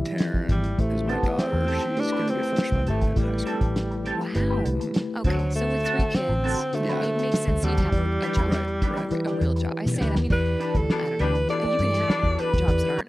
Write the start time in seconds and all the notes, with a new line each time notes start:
Already playing: E3 E4 G4 D5 E5
0.05 closed hi-hat
0.18 snare, closed hi-hat
0.34 kick
0.49 G#1 G3, kick, closed hi-hat
0.64 closed hi-hat
0.78 A1 A3 E4 G4 C5, kick, closed hi-hat
1.08 B3 C4 G4 A4, closed hi-hat
1.23 kick, closed hi-hat
1.38 C4, muted fingered electric bass stroke, snare, closed hi-hat
1.52 E2, muted clean electric guitar stroke
1.67 C4 G4 A4, closed hi-hat
1.82 muted clean electric guitar stroke, closed hi-hat
1.97 A3 D4 E4 G4 B4, muted clean electric guitar stroke, closed hi-hat
2.12 C4 G4 B4
2.27 C4, muted clean electric guitar stroke, closed hi-hat
2.42 muted clean electric guitar stroke, closed hi-hat
2.56 muted clean electric guitar stroke, snare, closed hi-hat
2.71 C2, kick, closed hi-hat
2.87 G#1 A3 C4 G4 A4, closed hi-hat
3.01 muted clean electric guitar stroke, kick, closed hi-hat
3.16 A1 G3 A3 E4 G4 A4, kick, closed hi-hat
3.23 B4
3.46 C4 G4 A4, closed hi-hat
3.61 A1, kick, closed hi-hat
3.76 snare, closed hi-hat
3.91 muted clean electric guitar stroke, closed hi-hat
4.06 C4 G4 A4, closed hi-hat
4.21 muted clean electric guitar stroke, closed hi-hat
4.35 G1 A3 E4 G4 B4, muted clean electric guitar stroke, closed hi-hat
4.50 C4 G4 B4
4.65 C2, muted clean electric guitar stroke, closed hi-hat
4.80 muted clean electric guitar stroke, closed hi-hat
4.94 muted clean electric guitar stroke, snare, closed hi-hat
5.24 D2 D3 F#3 C4 D4 F#4 A4 C5, kick, closed hi-hat
5.39 muted clean electric guitar stroke, closed hi-hat
5.54 A3, closed hi-hat
5.70 closed hi-hat
5.84 C4 F#4 A4, closed hi-hat
5.99 kick, closed hi-hat
6.14 C4, muted fingered electric bass stroke, snare, closed hi-hat
6.29 A1, muted clean electric guitar stroke
6.44 C4 F#4 A4, open hi-hat
6.59 muted clean electric guitar stroke, closed hi-hat
6.73 D3 A3 D4 F#4 C5, muted clean electric guitar stroke, closed hi-hat
6.89 C4 F#4 B4, snare, closed hi-hat
7.03 muted clean electric guitar stroke, closed hi-hat
7.18 muted clean electric guitar stroke, closed hi-hat
7.31 muted clean electric guitar stroke, snare, closed hi-hat
7.47 D2, kick, closed hi-hat
7.63 D#2 G3 C4 F#4 A4, closed hi-hat
7.77 muted clean electric guitar stroke, kick, closed hi-hat
7.91 E2 E3 E4 G4 D5, kick, closed hi-hat
8.22 D4 G4 B4, closed hi-hat
8.37 E2, kick, closed hi-hat
8.52 snare, closed hi-hat
8.67 muted clean electric guitar stroke, closed hi-hat
8.82 D4 G4 B4, kick, closed hi-hat
8.97 muted clean electric guitar stroke, closed hi-hat
9.11 E3 E4 G4 B4, muted clean electric guitar stroke, closed hi-hat
9.26 D4 G4 D5, snare, closed hi-hat
9.41 E2, muted clean electric guitar stroke, closed hi-hat
9.56 muted clean electric guitar stroke, closed hi-hat
9.71 muted clean electric guitar stroke
9.86 B2, snare
10.00 D2 D4 G4 B4, snare
10.15 D#2, muted clean electric guitar stroke, snare
10.30 E2 E3 E4 G4 B4 D5, kick, crash
10.46 closed hi-hat
10.60 D4 G4 B4, closed hi-hat
10.75 D2 A4, kick, closed hi-hat
10.90 B2 G3 D4, snare
11.04 muted clean electric guitar stroke, closed hi-hat
11.19 D2 B2 G3 D4 G4 B4, closed hi-hat
11.34 muted clean electric guitar stroke, closed hi-hat
11.48 B2 E3 G3 D4 E4 G4 A4 D5, muted clean electric guitar stroke, closed hi-hat
11.64 D4 G4 D5, muted fingered electric bass stroke
11.79 G2, muted clean electric guitar stroke, closed hi-hat
11.94 muted clean electric guitar stroke, closed hi-hat
12.08 B2 G3 D4, muted fingered electric bass stroke, muted clean electric guitar stroke, snare
12.23 E2, kick
12.38 D4 G4 B4, closed hi-hat
12.53 D#2, muted clean electric guitar stroke, kick, closed hi-hat
12.68 E2 E3 E4 G4 D5, kick, closed hi-hat
12.97 D4